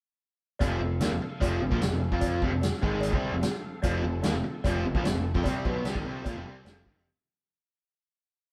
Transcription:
0.59 F1 F2 C3 F3 C4 A4 F5, kick, closed hi-hat, cowbell
0.80 F1 F2 C3
1.00 D#2 D#3 A#3, snare, closed hi-hat, cowbell
1.10 F1 F2 C3
1.21 muted picked electric bass stroke, muted overdriven electric guitar stroke
1.41 F1 F2 C3 F3, kick, closed hi-hat, cowbell
1.62 F1 F2 C3
1.72 A#1 A#2 F3, kick
1.81 F1 F2 C3, snare, closed hi-hat, cowbell
1.92 F1 F2 C3
2.11 F2 F3 C4 F4, kick
2.21 kick, closed hi-hat, cowbell
2.42 F1 F2 C3, kick
2.52 F1 F2 C3
2.61 snare, closed hi-hat, cowbell
2.73 snare
2.82 G#1 G#2 D#3 G#3, kick
3.00 closed hi-hat, cowbell
3.12 C2 C3 G3 C4, kick
3.32 F1 F2 C3
3.41 snare, closed hi-hat, cowbell
3.82 F1 F2 C3 F3 C4 F4 A4, kick, closed hi-hat, cowbell
4.03 F1 F2 C3
4.22 D#2 D#3 A#3, snare, closed hi-hat, cowbell
4.33 F1 F2 C3, snare
4.44 muted picked electric bass stroke, muted overdriven electric guitar stroke
4.64 F1 F2 C3 F3, kick, closed hi-hat, cowbell
4.85 F1 F2 C3
4.94 A#1 A#2 F3, kick
5.04 F1 F2 C3, snare, closed hi-hat, cowbell
5.15 F1 F2 C3
5.35 F2 F3 C4, kick
5.44 C2 C3, kick, closed hi-hat, cowbell
5.48 G3 C4
5.65 B1 B2, kick
5.69 F#3 B3
5.84 C2 C3 G3, snare, closed hi-hat, cowbell
5.95 G#1 G#2 D#3, kick
6.05 C2 C3 G3 C4
6.25 A#1 A#2 F3, kick, closed hi-hat, cowbell
6.35 F1 F2 C3
6.46 C2 C3 G3 C4
6.65 F1 F2 C3 F3, snare, closed hi-hat, cowbell
6.69 F2 C3 F3
6.86 G#1 G#2 D#3, kick
6.96 F1 F2 C3

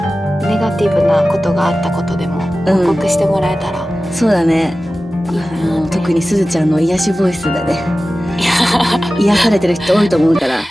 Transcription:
0.03 G2 G5
0.23 D3
0.43 F3 F5
0.63 A#3
0.85 G4 D5
1.04 F4
1.25 A#3 D#5
1.46 F3
1.65 F2 F5
1.88 C3
2.10 D#3
2.32 A3
2.54 G4
2.75 D#4
2.97 A3 D5
3.21 D#3
3.42 D#2 D#5
3.66 A#2
3.88 F3
4.12 C4
4.37 G4
4.61 F4
4.86 C4
5.12 F3
5.38 D#2
5.64 A#2
5.91 F3 C5 C6
6.16 C4
6.42 G4
6.70 F4
6.97 C4 G5 G6
7.21 F3
7.43 D#2 F5 F6
7.66 A#2
7.86 F3
8.07 A#3
8.28 G4
8.50 F4
8.71 A#4
8.91 F4
9.10 A#4 D#5 D#6
9.30 F4
9.51 G4
9.71 A#3
9.92 F3
10.13 A#2
10.34 F3 D5 D6

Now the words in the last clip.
とネガティブなことがあったことでもうん報告してもらえたら、そうだね。あの特にすずちゃんの癒しボイスでね。癒されてる人多いと思うから。